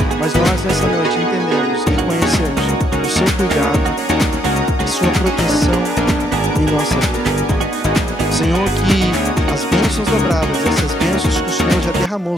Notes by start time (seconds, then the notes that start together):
Already playing: B4
0.00 G#1 B3 D#4 F#4 G#4 F#5 G#5 D#6, muted clean electric guitar stroke
0.11 B3 F#4 G#4, closed hi-hat, shaker
0.22 B3 F#4 G#4, open hi-hat, shaker
0.34 G#1 B3 D#4 F#4 B4, muted clean electric guitar stroke, closed hi-hat, shaker
0.46 G#1, muted clean electric guitar stroke, kick, snare, clap, shaker
0.58 muted clean electric guitar stroke, closed hi-hat, shaker
0.69 F#1 B3 D#4 F#4 G#4 D#5, open hi-hat, shaker
0.81 B3 F#4 G#4, closed hi-hat, shaker
0.93 F#5, muted clean electric guitar stroke
1.04 B3 D#4 F#4 G#4
1.16 B3 F#4 G#4 F#5
1.28 muted clean electric guitar stroke
1.40 G#5, muted clean electric guitar stroke
1.51 B3 D#4 F#4 G#4
1.63 A#5, muted clean electric guitar stroke
1.75 muted clean electric guitar stroke
1.86 D#2 C#4 D#4 F#4 A#4 C#5 F#5 A#5 D#6, muted clean electric guitar stroke, kick, shaker
1.98 A#3 C#4 F#4, closed hi-hat, shaker
2.10 A#3 C#4 F#4, open hi-hat, shaker
2.22 D#2 C#4 D#4 F#4 G#4, muted clean electric guitar stroke, closed hi-hat, shaker
2.33 muted clean electric guitar stroke, kick, snare, clap, shaker
2.45 muted clean electric guitar stroke, closed hi-hat, shaker
2.57 C#2 A#3 C#4 D#4 F#4 A#4, open hi-hat, shaker
2.68 A#3 C#4 F#4, closed hi-hat, shaker
2.80 muted clean electric guitar stroke, kick, shaker
2.92 C#2 A#3 C#4 D#4 F#4 A#4, closed hi-hat, shaker
3.04 A#3 C#4 F#4, open hi-hat, shaker
3.15 D#2, muted clean electric guitar stroke, closed hi-hat, shaker
3.27 muted clean electric guitar stroke, kick, snare, clap, shaker
3.39 C#4 D#4 F#4 A#4, muted clean electric guitar stroke, closed hi-hat, shaker
3.50 D2 A#3 C#4 F#4, clap, open hi-hat, shaker
3.62 muted clean electric guitar stroke, closed hi-hat, shaker
3.74 D#2 C#4 D#4 F#4 A#4, muted clean electric guitar stroke, kick, shaker
3.85 A#3 C#4 F#4, closed hi-hat, shaker
3.97 A#3 C#4 F#4, open hi-hat, shaker
4.09 D#2 C#4 D#4 F#4 A#4, closed hi-hat, shaker
4.21 muted clean electric guitar stroke, kick, snare, clap, shaker
4.33 muted clean electric guitar stroke, closed hi-hat, shaker
4.44 C#2 A#3 C#4 D#4 F#4 A#4, open hi-hat, shaker
4.56 A#3 C#4 F#4, closed hi-hat, shaker
4.68 kick, shaker
4.79 C#2 A#3 C#4 D#4 F#4 G#4, closed hi-hat, shaker
4.91 G#5, muted clean electric guitar stroke, open hi-hat, shaker
5.03 D#2, muted clean electric guitar stroke, closed hi-hat, shaker
5.15 F#5, muted clean electric guitar stroke, kick, snare, clap, shaker
5.26 A#3 C#4 D#4 F#4 G#4, closed hi-hat, shaker
5.38 A1 D#5, muted clean electric guitar stroke, clap, open hi-hat, shaker
5.50 muted clean electric guitar stroke, closed hi-hat, shaker
5.61 A#1 B3 D4 G#4 A#4 G#5 D6, muted clean electric guitar stroke, kick, shaker
5.73 B3 D4 G#4, closed hi-hat, shaker
5.85 B3 D4 G#4, open hi-hat, shaker
5.97 A#1 B3 D4 G#4 A#4, muted clean electric guitar stroke, closed hi-hat, shaker
6.08 A#1, muted clean electric guitar stroke, kick, snare, clap, shaker
6.20 muted clean electric guitar stroke, closed hi-hat, shaker
6.32 G#1 B3 D4 G#4 A#4, open hi-hat, shaker
6.43 B3 D4 G#4, closed hi-hat, shaker
6.56 kick, shaker
6.67 G#1 B3 D4 G#4 A#4, closed hi-hat, shaker
6.78 B3 D4 G#4, open hi-hat, shaker
6.90 A#1, muted clean electric guitar stroke, closed hi-hat, shaker
7.02 muted clean electric guitar stroke, kick, snare, clap, shaker
7.14 B3 D4 G#4 A#4, muted clean electric guitar stroke, closed hi-hat, shaker
7.25 G1 B3 D4 G#4, clap, open hi-hat, shaker
7.37 muted clean electric guitar stroke, closed hi-hat, shaker
7.49 G#1 B3 D#4 F#4 G#4 F#5 D#6, muted clean electric guitar stroke, kick, shaker
7.61 B3 D#4 F#4, closed hi-hat, shaker
7.72 B3 D#4 F#4, open hi-hat, shaker
7.84 G#1 B3 D#4 F#4 G#4, muted clean electric guitar stroke, closed hi-hat, shaker
7.96 muted clean electric guitar stroke, kick, snare, clap, shaker
8.08 muted clean electric guitar stroke, closed hi-hat, shaker
8.19 G#1 B3 D#4 F#4 G#4, open hi-hat, shaker
8.31 B3 D#4 F#4, closed hi-hat, shaker
8.43 G#2, muted clean electric guitar stroke, kick, shaker
8.54 B3 D#4 F#4 G#4, closed hi-hat, shaker
8.66 G#1 B3 D#4 F#4, open hi-hat, shaker
8.78 muted clean electric guitar stroke, closed hi-hat, shaker
8.90 F#5, muted clean electric guitar stroke, kick, snare, clap, shaker
9.01 G#1 B3 D#4 F#4 G#4, closed hi-hat, shaker
9.13 D2 C#5, muted clean electric guitar stroke, clap, open hi-hat, shaker
9.25 muted clean electric guitar stroke, closed hi-hat, shaker
9.37 D#2 C#4 D#4 F#4 A#4 C#5 F#5 A#5, muted clean electric guitar stroke, kick, shaker
9.48 A#3 C#4 F#4, closed hi-hat, shaker
9.60 A#3 C#4 F#4, open hi-hat, shaker
9.72 D#2 C#4 D#4 F#4 A#4, muted clean electric guitar stroke, closed hi-hat, shaker
9.83 D#2, muted clean electric guitar stroke, kick, snare, clap, shaker
9.95 muted clean electric guitar stroke, closed hi-hat, shaker
10.07 C#2 A#3 C#4 D#4 F#4 A#4, open hi-hat, shaker
10.19 A#3 C#4 F#4, closed hi-hat, shaker
10.30 muted clean electric guitar stroke, kick, shaker
10.42 C#2 A#3 C#4 D#4 F#4 A#4, closed hi-hat, shaker
10.54 A#3 C#4 F#4, open hi-hat, shaker
10.65 D#2, muted clean electric guitar stroke, closed hi-hat, shaker
10.77 muted clean electric guitar stroke, kick, snare, clap, shaker
10.89 C#4 D#4 F#4 A#4, muted clean electric guitar stroke, closed hi-hat, shaker
11.00 D2 A#3 C#4 F#4, clap, open hi-hat, shaker
11.12 muted clean electric guitar stroke, closed hi-hat, shaker
11.24 D#2 C#4 D#4 F#4 A#4, muted clean electric guitar stroke, kick, shaker
11.36 A#3 C#4 F#4, closed hi-hat, shaker
11.47 A#3 C#4 F#4, open hi-hat, shaker
11.59 D#2 C#4 D#4 F#4 A#4, closed hi-hat, shaker
11.71 muted clean electric guitar stroke, kick, snare, clap, shaker
11.83 muted clean electric guitar stroke, closed hi-hat, shaker
11.94 C#2 A#3 C#4 D#4 F#4 A#4, open hi-hat, shaker